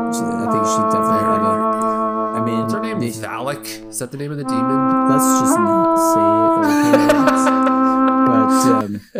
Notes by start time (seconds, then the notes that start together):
Already playing: A2 A#3
0.48 A3
4.38 A2 C4
5.51 E4
5.57 F4
5.66 E4
6.65 D4
7.19 C4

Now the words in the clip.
She, I think she definitely had a. creepy. I mean, What's her name? they- Valak? Is that the name of the demon? let's just not say it, okay? But um,